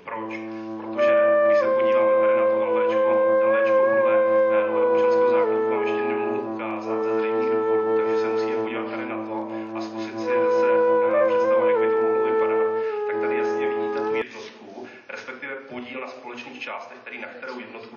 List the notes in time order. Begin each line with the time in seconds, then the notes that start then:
0.08 A2
0.96 D5
1.62 C5
2.58 C5
2.67 B4
2.93 C5
3.52 C#5
3.68 C5
3.85 C#5
4.01 C5
4.60 C5
4.72 B4
5.44 A4
5.76 G#4
6.78 A4
10.19 B4
11.10 C5 D5
11.20 C5
11.29 B4
11.45 C5
11.61 B4
11.76 A4
12.82 A4
12.92 G#4
13.05 A2
13.94 G#4
14.07 A4